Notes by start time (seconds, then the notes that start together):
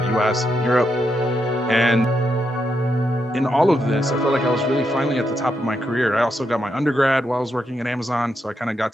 Already playing: B2 B3 A4 B4 D#5 F#5
0.39 C#5
3.22 C#3
3.31 C#4
3.40 E4
3.50 B4
3.59 D#5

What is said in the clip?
the U.S. and in Europe. And in all of this, I felt like I was really finally at the top of my career. I also got my undergrad while I was working at Amazon, so I kind of got